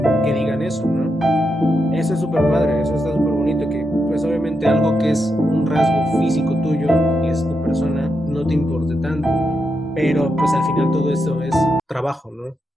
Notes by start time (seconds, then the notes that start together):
0.04 A2 C5 E5
0.83 E3 A3 C4
1.21 E5 G5
1.61 E3 A3 C4
2.36 D2 A4 D5
3.16 F3 A3 D4
3.91 F3 A3 D4
4.64 A2 C5 E5
5.38 E3 A3 C4
5.76 E5 G5
6.13 E3 A3 C4
6.88 E2 C5 E5
7.65 E3 A3 C4
8.45 E2
9.23 C2 E5 G5
10.02 E3 G3 C4
10.38 G5 B5
10.76 E3 G3 C4
11.52 C2 E5 A5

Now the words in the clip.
que digan eso, ¿no? Eso es súper padre, eso está súper bonito, que pues obviamente algo que es un rasgo físico tuyo, que es tu persona, no te importe tanto. Pero pues al final todo esto es trabajo, ¿no?